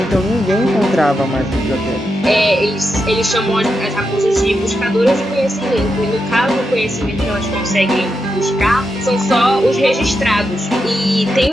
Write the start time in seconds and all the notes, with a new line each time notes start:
Already playing: G3
0.09 G2 D3 G3, kick, open hi-hat
0.49 G4
0.64 G3 F4, snare
0.81 E4, snare, open hi-hat
1.17 A#2 D4
1.29 D4
1.35 C4, kick
1.50 D2 G2 D3 G3 D4, kick, open hi-hat
1.73 E4
2.06 G3
2.23 F2 A#4, snare, open hi-hat
2.58 G2
2.92 G2 D3 G3 A4, kick, open hi-hat
3.30 G4
3.47 G3 F4
3.64 E4, snare, open hi-hat
3.82 F4
3.98 A#2 G4
4.35 D2 G2 D3 G3 G4, kick, open hi-hat
4.53 F4
4.70 E4
4.89 G3
5.06 D4, snare, open hi-hat
5.42 G3
5.60 snare
5.76 G2 D3 G3 C4, kick, open hi-hat
5.94 E4
6.12 D4
6.30 G3, snare
6.48 snare, open hi-hat
6.83 A#2
7.01 kick
7.17 D2 G2 D3 G3 D5, kick, open hi-hat
7.53 C5
7.70 G3 A#4
7.89 A4, snare, open hi-hat
8.23 G3 G4
8.41 A4
8.58 G2 D3 G3, kick, open hi-hat
8.95 A#4
9.11 G3 A4
9.29 G4, snare, open hi-hat
9.64 A#2 F4
9.82 E4
10.00 D2 G2 D3 G3, kick, open hi-hat
10.51 G3
10.71 snare, open hi-hat
10.96 D4
11.05 G3
11.25 snare
11.41 G2 D3 G3, kick, open hi-hat